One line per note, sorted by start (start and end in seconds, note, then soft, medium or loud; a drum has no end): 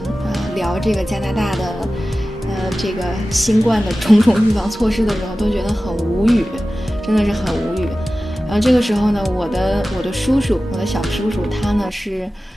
0.00 2.10 C3 medium
0.00 2.09 G3 medium
0.00 4.46 A#3 medium
0.00 4.46 C4 medium
0.00 2.10 D#4 medium
0.00 riser medium
0.05 0.17 C2 loud
0.05 0.17 C4 loud
0.05 0.36 D5 loud
0.05 closed hi-hat medium
0.19 0.32 C2 medium
0.19 0.34 D#4 medium
0.34 0.47 C2 loud
0.34 0.47 A#3 medium
0.34 0.96 D#5 loud
0.34 snare loud
0.34 closed hi-hat medium
0.49 0.57 D#3 medium
0.64 0.76 C2 medium
0.64 0.77 G3 medium
0.64 closed hi-hat medium
0.79 0.91 C2 medium
0.79 0.91 D#3 loud
0.94 1.06 C2 loud
0.94 1.06 C3 loud
0.94 1.23 C5 loud
0.94 kick loud
0.94 closed hi-hat medium
1.09 1.21 C2 medium
1.09 1.21 C3 loud
1.23 1.36 C2 loud
1.23 1.36 C4 loud
1.23 1.55 A#4 loud
1.23 closed hi-hat medium
1.38 1.51 C2 medium
1.38 1.52 D#4 medium
1.53 1.65 C2 loud
1.53 1.65 A#3 medium
1.53 1.85 A4 loud
1.53 snare loud
1.53 closed hi-hat medium
1.68 1.75 D#3 medium
1.83 1.95 C2 medium
1.83 1.95 G3 medium
1.83 4.21 G4 loud
1.83 closed hi-hat medium
1.98 2.10 G1 medium
1.98 2.10 D#3 loud
2.12 2.25 A#1 loud
2.12 2.25 D3 loud
2.12 4.48 G#3 medium
2.12 kick loud
2.12 closed hi-hat medium
2.27 2.40 D3 loud
2.42 2.55 A#1 loud
2.42 2.55 D4 loud
2.42 closed hi-hat medium
2.57 2.69 A#1 medium
2.57 2.71 F4 medium
2.57 snare soft
2.72 2.84 A#1 loud
2.72 2.84 A#3 medium
2.72 snare loud
2.72 closed hi-hat medium
2.87 2.94 F3 medium
3.02 3.14 A#1 medium
3.02 3.14 G#3 medium
3.02 closed hi-hat medium
3.16 3.29 A#1 medium
3.16 3.29 F3 loud
3.31 3.44 A#1 loud
3.31 3.44 D3 loud
3.31 kick loud
3.31 closed hi-hat medium
3.46 3.58 A#2 medium
3.46 3.59 D3 loud
3.61 3.73 A#2 medium
3.61 3.73 D4 loud
3.61 closed hi-hat medium
3.76 3.88 A#1 medium
3.76 3.90 F4 medium
3.91 4.03 A#1 loud
3.91 4.03 A#3 medium
3.91 snare loud
3.91 closed hi-hat medium
4.06 4.13 F3 medium
4.20 4.33 F2 medium
4.20 4.33 G#3 medium
4.20 clap medium
4.20 closed hi-hat medium
4.35 4.48 A#2 medium
4.35 4.48 F3 loud
4.35 clap loud
4.50 4.62 D#1 loud
4.50 4.91 F#3 loud
4.50 9.22 F#3 medium
4.50 4.91 A#3 medium
4.50 9.22 A#3 medium
4.50 4.91 D#4 medium
4.50 11.89 D#4 loud
4.50 4.91 F#4 medium
4.50 4.91 A#4 loud
4.50 5.11 A#4 loud
4.50 kick loud
4.50 closed hi-hat loud
4.50 crash loud
4.80 4.92 D#1 loud
4.80 closed hi-hat medium
4.95 5.07 D#1 medium
4.95 5.07 F#3 medium
4.95 5.07 A#3 medium
4.95 5.07 D#4 medium
4.95 5.07 F#4 medium
4.95 5.08 A#4 loud
5.10 5.22 D#1 loud
5.10 5.39 C#5 loud
5.10 snare loud
5.10 clap loud
5.10 closed hi-hat loud
5.39 5.52 D#1 medium
5.39 5.80 F#3 medium
5.39 5.80 A#3 medium
5.39 5.80 D#4 medium
5.39 5.80 F#4 medium
5.39 5.71 B4 medium
5.39 5.80 C#5 medium
5.39 closed hi-hat medium
5.54 5.66 D#1 medium
5.69 5.81 D#1 loud
5.69 6.28 A#4 medium
5.69 kick loud
5.69 closed hi-hat loud
5.84 5.96 D#1 medium
5.84 6.25 F#3 loud
5.84 6.25 A#3 medium
5.84 6.25 D#4 medium
5.84 6.25 F#4 medium
5.84 6.25 D#5 loud
5.99 6.11 D#2 loud
5.99 closed hi-hat medium
6.13 6.26 D#1 medium
6.28 6.41 D#1 loud
6.28 6.84 F#3 medium
6.28 6.84 A#3 medium
6.28 6.84 D#4 medium
6.28 6.84 F#4 medium
6.28 6.84 C#5 medium
6.28 6.84 C#5 loud
6.28 snare loud
6.28 clap loud
6.28 closed hi-hat loud
6.58 6.70 D#1 medium
6.58 closed hi-hat medium
6.73 6.85 D#1 medium
6.88 7.00 D#1 loud
6.88 7.29 F#3 loud
6.88 7.29 A#3 medium
6.88 7.29 D#4 medium
6.88 7.29 F#4 medium
6.88 7.29 A#4 loud
6.88 7.44 D#5 loud
6.88 kick loud
6.88 closed hi-hat loud
7.17 7.30 D#1 loud
7.17 closed hi-hat medium
7.32 7.44 D#1 medium
7.32 7.45 F#3 medium
7.32 7.45 A#3 medium
7.32 7.45 D#4 medium
7.32 7.45 F#4 medium
7.32 7.45 A#4 loud
7.32 snare soft
7.47 7.59 D#1 loud
7.47 7.79 E5 loud
7.47 snare loud
7.47 clap loud
7.47 closed hi-hat loud
7.77 7.89 D#1 loud
7.77 8.18 F#3 medium
7.77 8.18 A#3 medium
7.77 8.18 D#4 medium
7.77 8.18 F#4 medium
7.77 8.18 C#5 medium
7.77 8.96 D#5 loud
7.77 closed hi-hat medium
7.92 8.04 D#1 medium
8.06 8.19 D#1 loud
8.06 kick loud
8.06 closed hi-hat loud
8.21 8.34 D#1 medium
8.21 8.63 F#3 loud
8.21 8.63 A#3 medium
8.21 8.63 D#4 medium
8.21 8.63 F#4 medium
8.21 8.62 D#5 loud
8.36 8.49 D#2 loud
8.36 kick medium
8.36 closed hi-hat medium
8.51 8.63 D#1 medium
8.66 8.78 D#1 loud
8.66 9.22 F#3 medium
8.66 9.22 A#3 medium
8.66 9.22 D#4 medium
8.66 9.22 F#4 medium
8.66 9.22 C#5 medium
8.66 snare loud
8.66 clap loud
8.66 closed hi-hat loud
8.96 9.08 D#1 loud
8.96 closed hi-hat medium
9.11 9.23 D#1 medium
9.25 9.38 G#1 loud
9.25 9.66 G#3 loud
9.25 11.89 G#3 medium
9.25 9.67 B3 medium
9.25 11.89 B3 medium
9.25 9.67 D#4 medium
9.25 9.67 G#4 medium
9.25 9.86 B4 loud
9.25 9.67 B4 loud
9.25 kick loud
9.25 closed hi-hat loud
9.55 9.67 G#1 loud
9.55 closed hi-hat medium
9.70 9.82 G#1 medium
9.70 9.83 G#3 medium
9.70 9.83 B3 medium
9.70 9.83 D#4 medium
9.70 9.83 G#4 medium
9.70 9.83 B4 loud
9.85 9.97 G#1 loud
9.85 10.16 C#5 loud
9.85 snare loud
9.85 clap medium
9.85 closed hi-hat loud
10.15 10.27 G#1 loud
10.15 10.56 G#3 medium
10.15 10.56 B3 medium
10.15 10.56 D#4 medium
10.15 10.56 G#4 medium
10.15 10.46 B4 loud
10.15 10.56 C#5 loud
10.15 closed hi-hat medium
10.29 10.42 G#1 medium
10.44 10.56 G#1 loud
10.44 11.05 A#4 loud
10.44 kick loud
10.44 closed hi-hat medium
10.59 10.71 G#1 medium
10.59 11.00 G#3 loud
10.59 11.00 B3 medium
10.59 11.00 D#4 medium
10.59 11.00 G#4 medium
10.59 11.00 D#5 loud
10.74 10.86 G#2 medium
10.74 closed hi-hat medium
10.89 11.01 G#1 medium
11.04 11.16 G#1 loud
11.04 11.60 G#3 medium
11.04 11.60 D#4 medium
11.04 11.62 G#4 loud
11.04 11.60 C#5 medium
11.04 snare loud
11.04 clap medium
11.04 closed hi-hat medium
11.33 11.45 G#1 medium
11.33 closed hi-hat medium
11.48 11.60 G#1 medium
11.63 11.75 G#1 loud
11.63 11.89 G#3 loud
11.63 11.89 B3 medium
11.63 11.89 D#4 medium
11.63 11.89 G#4 medium
11.63 11.89 B4 loud
11.63 kick loud
11.63 closed hi-hat loud